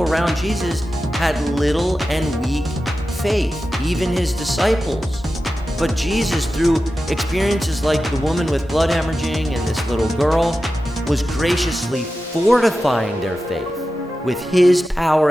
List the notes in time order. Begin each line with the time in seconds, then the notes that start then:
Already playing: C#3 F3 G#3 F4 G#4
0.06 C#2 D#3, open hi-hat
0.17 C#2 D#2, closed hi-hat
0.28 D#3, kick, clap, closed hi-hat
0.39 C#2 A#2, closed hi-hat
0.49 C#2 A#3, open hi-hat, mid tom
0.60 C#2 A#3, closed hi-hat
0.71 D#3, kick, closed hi-hat
0.82 C#2 A#3, closed hi-hat
0.93 C#2 D#3, open hi-hat
1.03 C#2 D#2, closed hi-hat, mid tom
1.14 D#3, kick, clap, closed hi-hat
1.25 C#2 A#2, closed hi-hat
1.36 C#2 A#3, open hi-hat
1.47 C#2 A#3, closed hi-hat
1.57 D#3 F#3 A#3 F#4 A#4, kick, closed hi-hat
1.68 D#2 A#3, closed hi-hat
1.79 D#2 D#3, kick, open hi-hat
1.90 D#2, closed hi-hat
2.00 D#3, kick, clap, closed hi-hat
2.11 D#2 A#2, closed hi-hat
2.22 D#2 A#3, open hi-hat, mid tom
2.33 D#2 A#3, closed hi-hat
2.44 D#3, kick, closed hi-hat
2.54 D#2 A#3, closed hi-hat
2.65 D#2 D#3, open hi-hat
2.76 D#2, closed hi-hat, mid tom
2.87 D#3, kick, clap, closed hi-hat
2.98 D#2 A#2, closed hi-hat
3.08 D#2 A#3, open hi-hat
3.19 D#2 A#3, closed hi-hat, mid tom
3.30 C#3 D#3 F3 F4, kick, closed hi-hat
3.41 A#1 A#3, closed hi-hat
3.52 A#1 D#3, open hi-hat
3.62 A#1 D#2, closed hi-hat
3.73 D#3, kick, clap, closed hi-hat
3.84 A#1 A#2, closed hi-hat
3.95 A#1 A#3, open hi-hat, mid tom
4.06 A#1 A#3, closed hi-hat
4.16 D#3, kick, closed hi-hat
4.27 A#1 A#3, closed hi-hat
4.38 A#1 A#3, open hi-hat
4.49 A#1 A#3, closed hi-hat, mid tom
4.59 A#2, kick, clap, closed hi-hat
4.70 A#1 A#3, closed hi-hat
4.81 A#1 D#2, open hi-hat
4.92 A#1 D#3, closed hi-hat
5.03 C3 D#3 G#3 D#4 G#4, kick, closed hi-hat, shaker
5.13 F1 A#3, closed hi-hat, shaker
5.24 F1 D#3, kick, open hi-hat
5.35 F1 D#2, closed hi-hat, shaker
5.46 D#3, kick, clap, closed hi-hat, shaker
5.57 F1 A#2, closed hi-hat, shaker
5.67 F1 A#3, open hi-hat, mid tom
5.78 F1 A#3, closed hi-hat, shaker
5.89 D#3, kick, closed hi-hat, shaker
6.00 F1 A#3, closed hi-hat, shaker
6.11 F1 D#3, open hi-hat
6.21 F1 D#2, closed hi-hat, mid tom, shaker
6.32 D#3, kick, clap, closed hi-hat, shaker
6.43 F1 A#2, closed hi-hat, shaker
6.54 F1 A#3, open hi-hat
6.64 F1 A#3, closed hi-hat, mid tom, shaker
6.75 C#3 D#3 F3 F4, kick, closed hi-hat, shaker
6.86 C#2 A#3, closed hi-hat, shaker
6.97 C#2 D#3, open hi-hat
7.08 C#2 D#2, closed hi-hat, shaker
7.18 D#3, kick, clap, closed hi-hat, shaker
7.29 C#2 A#2, closed hi-hat, shaker
7.40 C#2 A#3, open hi-hat, mid tom
7.51 C#2 A#3, closed hi-hat, shaker
7.62 D#3, kick, closed hi-hat, shaker
7.72 C#2 A#3, closed hi-hat, shaker
7.83 C#2 D#3, open hi-hat
7.94 C#2 D#2, closed hi-hat, mid tom, shaker
8.05 D#3, kick, clap, closed hi-hat, shaker
8.16 C#2 A#2, closed hi-hat, shaker
8.26 C#2 A#3, open hi-hat
8.37 C#2 A#3, closed hi-hat, shaker
8.48 D#3 F#3 A#3 F#4 A#4, kick, closed hi-hat, shaker
8.59 D#2 A#3, closed hi-hat, shaker
8.69 D#2 D#3, kick, open hi-hat
8.80 D#2, closed hi-hat, shaker
8.91 D#3, kick, clap, closed hi-hat, shaker
9.02 D#2 A#2, closed hi-hat, shaker
9.13 D#2 A#3, open hi-hat, mid tom
9.23 D#2 A#3, closed hi-hat, shaker
9.34 D#3, kick, closed hi-hat, shaker
9.45 D#2 A#3, closed hi-hat, shaker
9.56 D#2 D#3, open hi-hat
9.67 D#2, closed hi-hat, mid tom, shaker
9.77 D#3, kick, clap, closed hi-hat, shaker
9.88 D#2 A#2, closed hi-hat, shaker
9.99 D#2 A#3, open hi-hat
10.10 D#2 A#3, closed hi-hat, mid tom, shaker
10.21 C#3 D#3 F3 F4, kick, closed hi-hat, shaker
10.31 A#1 A#3, clap, closed hi-hat, shaker
10.42 A#1 D#3, open hi-hat
10.53 A#1 D#2, closed hi-hat, shaker
10.64 D#3, kick, clap, closed hi-hat, shaker
10.75 A#1 A#2, closed hi-hat, shaker
10.85 A#1 A#3, open hi-hat, mid tom
10.96 A#1 A#3, closed hi-hat, shaker
11.07 D#3, kick, closed hi-hat, shaker
11.18 A#1 A#3, closed hi-hat, shaker
11.29 A#1 D#3, kick, open hi-hat
11.39 A#1 D#2, closed hi-hat, mid tom, shaker
11.50 D#3, kick, clap, closed hi-hat, shaker
11.61 A#1 A#2, closed hi-hat, shaker
11.72 A#1 A#3, open hi-hat
11.82 A#2 A#3, closed hi-hat, shaker
11.93 C3 F3 G#3 D#4 G#4 C5, downlifter
12.04 F4
12.15 F4
12.26 F4
12.36 A#4
12.47 F4
12.58 G#4
12.69 F4
12.80 A#4 C5
12.90 F4
13.12 F4
13.23 G#4
13.34 F4
13.44 A#4 C5
13.55 F4
13.66 C#3 F4 G#4 C#5
13.77 C#4
13.88 C#4
13.98 C#4
14.09 C5
14.20 C#4
14.31 A#4
14.41 C#4
14.52 C#5
14.63 C#4